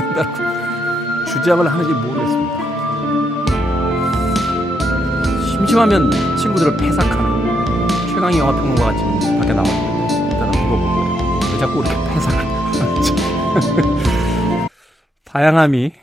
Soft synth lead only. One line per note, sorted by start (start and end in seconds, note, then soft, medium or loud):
0.00 1.75 F6 loud
1.73 2.20 D6 loud
2.18 2.63 A#5 medium
2.61 3.49 D6 medium
3.49 4.84 E6 loud
4.82 5.27 F6 loud
5.26 7.04 E6 loud
7.03 8.78 D6 loud
8.79 9.26 A#5 loud
9.24 9.69 G5 medium
9.67 10.56 A5 loud
10.54 11.44 C6 loud
11.42 11.86 D6 loud
11.86 14.08 C6 loud
14.07 14.68 A#5 loud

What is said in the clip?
된다고 주장을 하는지 모르겠습니다. 네. 심심하면 친구들을 패삭하는 네. 최강희 영화평론가가 지금 밖에 나와 있는데 이따가 물어볼 거예요. 예, 왜 자꾸 이렇게 패삭을 하는지. 다양함이